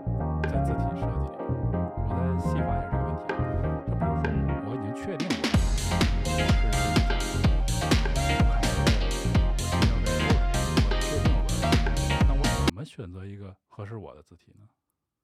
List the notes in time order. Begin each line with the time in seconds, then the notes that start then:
Already playing: C#4 G4 D#5
0.06 A#1, tambourine
0.20 D#2 F3 A#3 C#4 D#4 G4, tambourine
0.30 tambourine
0.44 cross-stick
0.53 C#2 F5, tambourine, high conga
0.68 F3 A#3 C#4 D#4 A#4, tambourine
0.78 A#1, tambourine
0.91 muted fingered electric bass stroke, high conga
1.02 A#1 F3 A#3 C#4 D#4 G4, tambourine
1.15 C#2, tambourine
1.25 tambourine
1.39 F3 A#3 C#4 D#4 G4
1.49 muted fingered electric bass stroke, tambourine, low conga
1.62 A#1, tambourine
1.73 F2 F3 G#3 C4 D#4 G4 F5, tambourine
1.97 F1, tambourine
2.10 F2 F3 G#3 C4 D#4 G4, tambourine, high conga
2.21 tambourine
2.44 D#2 C5, tambourine, high conga
2.58 F3 G#3 C4 D#4 G#4 F5, tambourine
2.68 F1, tambourine
2.92 C2 F3 G#3 C4 D#4 G4, tambourine
3.05 D#2, tambourine
3.16 tambourine
3.29 F3 G#3 C4 D#4 G4 D#5, cross-stick
3.39 muted fingered electric bass stroke, tambourine, low conga
3.53 F1, tambourine
3.63 D#2 F3 A#3 C#4 D#4 G4 D#5, tambourine
3.77 muted fingered electric bass stroke
3.87 A#1, tambourine
4.00 D#2 F3 A#3 C#4 D#4 G4 F5, tambourine, high conga
4.11 tambourine
4.24 cross-stick, tambourine
4.35 C#2, tambourine, high conga
4.48 F3 A#3 C#4 D#4 A#4, tambourine
5.20 snare
5.30 snare
5.44 snare
5.54 F2 F3 G#3 C4 D#4 G4 F5, kick, crash, impact
5.78 F1, open hi-hat
5.91 F2 F3 G#3 C4 D#4 G4
6.01 kick, snare
6.25 D#2 C5, open hi-hat
6.38 F3 G#3 C4 D#4 G#4 F5
6.48 F1, kick, snare
6.72 C2 F3 G#3 C4 D#4 G4 F5, open hi-hat
6.86 D#2
6.96 kick, snare
7.10 F3 G#3 C4 D#4 G4, cross-stick
7.20 muted fingered electric bass stroke, open hi-hat
7.34 F1
7.44 F3 A#3 C#4 D#4 G4 C#5 G5, kick
7.68 A#1, open hi-hat
7.81 D#2 F3 A#3 C#4 D#4 G4
7.91 kick, snare
8.05 cross-stick
8.16 C#2 F5, open hi-hat
8.29 F3 A#3 C#4 D#4 A#4
8.40 A#1, kick
8.63 A#1 F3 A#3 C#4 D#4 G4, snare, open hi-hat
8.77 C#2
8.87 kick, snare
9.01 F3 A#3 C#4 D#4 G4
9.11 muted fingered electric bass stroke, open hi-hat
9.25 A#1
9.35 F3 G#3 C4 D#4 F4 G4 D#5, kick
9.59 F1, open hi-hat
9.72 F2 F3 G#3 C4 D#4 G4
9.82 kick, snare
10.06 D#2 C5, open hi-hat
10.20 F3 G#3 C4 D#4 G#4 F5
10.30 F1, kick, snare
10.54 C2 F3 G#3 C4 D#4 G4, open hi-hat
10.68 D#2
10.77 kick, snare
10.91 F3 G#3 C4 D#4 G4 D#5, cross-stick
11.01 muted fingered electric bass stroke, open hi-hat
11.15 F1
11.25 F3 A#3 C#4 D#4 G4 C#5 G5, kick
11.49 A#1, open hi-hat
11.62 D#2 F3 A#3 C#4 D#4 G4 F5
11.72 kick, snare
11.87 cross-stick
11.97 C#2, open hi-hat
12.10 F3 A#3 C#4 D#4 A#4
12.21 A#1, kick
12.44 A#1 F3 A#3 C#4 D#4 A#4, snare, open hi-hat
12.58 C#2